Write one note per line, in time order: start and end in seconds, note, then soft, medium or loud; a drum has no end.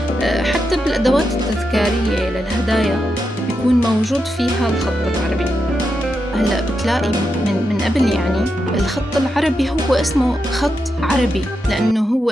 0.00 0.20 D2 medium
0.08 0.51 G3 medium
0.08 0.51 A#3 medium
0.08 0.26 B3 medium
0.08 0.51 C4 medium
0.08 0.51 D4 medium
0.08 0.51 E4 medium
0.08 ride soft
0.20 0.53 A#1 medium
0.20 0.42 C4 medium
0.20 ride medium
0.43 0.58 D4 loud
0.53 0.86 A1 medium
0.53 0.76 E4 medium
0.53 snare medium
0.53 hi-hat pedal medium
0.53 ride medium
0.74 0.87 C#4 medium
0.74 ride soft
0.86 1.18 G1 medium
0.86 1.01 D4 medium
0.86 ride medium
1.06 1.18 G3 medium
1.06 1.50 G3 medium
1.06 1.50 A3 medium
1.06 1.18 B3 medium
1.06 1.50 B3 medium
1.06 1.50 D4 medium
1.06 1.18 F4 medium
1.06 1.50 F4 medium
1.06 1.19 A4 medium
1.19 1.52 A1 medium
1.19 snare medium
1.19 hi-hat pedal soft
1.19 ride medium
1.39 snare medium
1.39 ride soft
1.52 1.85 D2 medium
1.52 1.73 F4 medium
1.52 ride medium
1.73 1.84 G3 medium
1.73 1.84 A3 medium
1.73 1.85 B3 medium
1.73 1.85 D4 medium
1.73 1.85 F4 medium
1.73 1.90 A4 loud
1.85 2.18 C2 medium
1.85 2.09 G4 medium
1.85 snare medium
1.85 hi-hat pedal medium
1.85 ride medium
2.05 2.17 A3 medium
2.05 2.17 D4 medium
2.05 2.18 F4 medium
2.05 2.22 B4 loud
2.05 ride soft
2.17 2.29 B1 medium
2.17 2.39 A4 medium
2.17 ride soft
2.29 2.40 A1 medium
2.40 2.51 F1 medium
2.40 2.55 D4 medium
2.50 2.83 D2 medium
2.50 2.72 F4 medium
2.50 snare medium
2.50 hi-hat pedal medium
2.50 ride medium
2.71 3.15 G#3 medium
2.71 3.15 B3 medium
2.71 3.15 D4 medium
2.71 3.15 E4 medium
2.71 3.15 F4 medium
2.71 2.87 A4 loud
2.71 ride soft
2.83 3.16 E2 medium
2.83 3.02 E3 medium
2.83 3.02 G#3 medium
2.83 3.02 D4 medium
2.83 3.03 F4 medium
2.83 3.18 G#4 medium
2.83 ride medium
3.16 3.49 G#2 medium
3.16 snare medium
3.16 hi-hat pedal medium
3.16 ride medium
3.37 3.49 G3 medium
3.37 3.49 C4 medium
3.37 3.49 E4 medium
3.37 ride soft
3.49 3.60 A2 medium
3.49 3.68 G3 medium
3.49 3.69 A3 soft
3.49 3.69 B3 soft
3.49 3.69 C4 soft
3.49 3.69 E4 medium
3.49 ride medium
3.60 3.72 G2 soft
3.71 3.82 E2 medium
3.82 4.15 G2 medium
3.82 snare medium
3.82 hi-hat pedal medium
3.82 ride medium
4.03 ride soft
4.15 4.48 F2 medium
4.15 4.36 E4 medium
4.15 ride medium
4.37 4.54 F4 medium
4.48 4.81 E2 medium
4.48 snare medium
4.48 hi-hat pedal medium
4.48 ride medium
4.52 4.71 G4 medium
4.69 4.81 D3 medium
4.69 4.81 F#3 medium
4.69 4.81 C4 medium
4.69 4.81 E4 medium
4.69 4.85 A4 medium
4.69 ride soft
4.81 5.14 D2 medium
4.81 5.73 F#3 medium
4.81 5.73 A3 medium
4.81 5.73 C4 medium
4.81 5.73 D4 medium
4.81 5.73 E4 medium
4.81 5.05 B4 medium
4.81 ride medium
5.04 5.18 A4 loud
5.14 5.47 C2 medium
5.14 5.37 F#4 medium
5.14 snare medium
5.14 hi-hat pedal medium
5.14 ride medium
5.38 5.52 F4 medium
5.46 5.80 B1 medium
5.46 ride medium
5.51 5.70 E4 medium
5.68 6.11 D3 medium
5.68 6.12 F#3 medium
5.68 6.12 C4 medium
5.68 5.86 D4 medium
5.68 6.12 E4 medium
5.80 6.13 A1 medium
5.80 snare medium
5.80 hi-hat pedal medium
5.80 ride medium
5.84 6.02 C#4 medium
6.01 6.18 C4 loud
6.01 ride soft
6.13 6.46 G1 medium
6.13 6.36 B3 medium
6.13 ride medium
6.33 6.45 G3 medium
6.33 6.46 A3 medium
6.33 6.46 B3 medium
6.33 6.46 D4 medium
6.33 6.53 D4 medium
6.33 6.46 F4 medium
6.46 6.79 A1 loud
6.46 6.80 G3 medium
6.46 6.81 B3 medium
6.46 6.81 F4 medium
6.46 6.81 A4 medium
6.46 snare medium
6.46 hi-hat pedal medium
6.46 ride medium
6.51 6.71 E4 medium
6.67 6.86 C#4 medium
6.67 ride soft
6.79 7.12 E2 medium
6.79 ride medium
6.85 7.02 D4 loud
7.00 7.44 E3 medium
7.00 7.44 G#3 medium
7.00 7.09 G#3 medium
7.00 7.44 B3 medium
7.00 7.44 D4 medium
7.00 7.44 F4 medium
7.13 7.46 F2 medium
7.13 snare medium
7.13 hi-hat pedal medium
7.13 ride medium
7.34 7.45 G3 medium
7.34 7.45 B3 medium
7.34 7.46 F4 medium
7.34 7.46 A4 medium
7.34 ride soft
7.45 7.78 G2 medium
7.45 7.64 G3 medium
7.45 7.65 A3 medium
7.45 7.65 B3 medium
7.45 7.65 D4 medium
7.45 7.65 F4 medium
7.45 ride medium
7.79 8.11 E2 medium
7.79 snare medium
7.79 hi-hat pedal soft
7.79 ride medium
7.99 8.43 F#3 medium
7.99 8.43 A3 medium
7.99 8.43 C4 medium
7.99 8.43 D4 medium
7.99 8.43 E4 medium
7.99 8.17 G4 medium
7.99 ride soft
8.11 8.45 D2 medium
8.11 ride medium
8.16 8.37 F4 medium
8.35 8.67 F#4 medium
8.45 8.78 F#2 medium
8.45 hi-hat pedal medium
8.57 high tom medium
8.66 8.77 G3 medium
8.66 8.78 B3 medium
8.66 8.78 F4 medium
8.66 8.78 A4 medium
8.66 high tom medium
8.79 9.11 G2 medium
8.79 8.89 F4 loud
8.79 kick medium
8.79 crash medium
9.00 9.38 D4 medium
9.00 kick soft
9.12 9.44 F2 medium
9.12 snare medium
9.12 hi-hat pedal soft
9.12 ride medium
9.42 9.56 E2 medium
9.42 9.46 E4 medium
9.46 9.77 F4 medium
9.46 ride soft
9.56 9.67 D2 soft
9.67 9.77 B1 medium
9.78 10.10 D2 medium
9.78 10.00 G4 loud
9.78 snare medium
9.78 hi-hat pedal medium
9.78 ride medium
9.99 10.10 E3 medium
9.99 10.10 A#3 medium
9.99 10.10 D4 medium
9.99 10.25 A#4 medium
9.99 ride soft
10.10 10.43 C2 medium
10.10 ride medium
10.24 10.32 E4 medium
10.34 10.67 G4 medium
10.44 10.76 A#1 medium
10.44 snare medium
10.44 hi-hat pedal soft
10.44 ride medium
10.65 ride soft
10.69 10.98 E4 medium
10.77 11.10 D2 medium
10.77 ride soft
10.98 11.41 E3 medium
10.98 11.42 A#3 medium
10.98 11.42 D4 medium
10.98 11.05 D4 medium
11.10 11.43 C2 medium
11.10 11.37 C4 medium
11.10 snare medium
11.10 hi-hat pedal medium
11.10 ride medium
11.30 ride soft
11.43 11.75 G2 medium
11.43 11.55 G4 loud
11.43 ride soft
11.64 11.91 F4 medium
11.64 kick medium
11.64 crash medium
11.76 11.91 A2 medium
11.76 11.91 G3 soft
11.76 11.91 B3 medium
11.76 11.91 F4 medium
11.76 11.91 A4 medium
11.76 hi-hat pedal soft